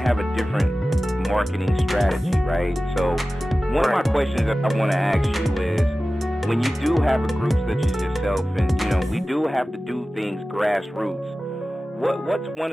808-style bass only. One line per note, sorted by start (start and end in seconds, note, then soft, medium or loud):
0.06 0.51 D2 loud
0.49 0.59 D3 loud
0.60 0.83 B1 loud
0.82 0.92 D3 loud
0.92 1.48 B1 loud
1.46 1.67 F#2 loud
1.68 1.78 B1 loud
1.79 1.99 B1 loud
2.00 2.23 B1 loud
2.22 2.32 F#3 loud
2.33 3.47 F#1 loud
3.51 3.82 F#1 loud
4.05 4.36 C#2 loud
4.38 5.10 C#3 loud
5.13 5.24 C#3 loud
5.24 5.45 C#2 loud
5.46 5.69 C#2 loud
5.67 5.77 G#2 loud
5.78 6.44 D2 loud
6.43 6.71 A2 loud
6.70 6.95 D2 loud
6.97 7.41 D2 loud
7.40 7.50 D3 loud
7.51 7.74 B1 loud
7.72 7.83 D3 loud
7.83 8.38 B1 loud
8.37 8.57 F#2 loud
8.59 8.69 B1 loud
8.69 8.90 B1 loud
8.91 9.14 B1 loud
9.13 9.23 F#3 loud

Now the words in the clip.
have a different marketing strategy, right? So one right. of my questions that I want to ask you is when you do have a group such as yourself, and you know we do have to do things grassroots. What what's one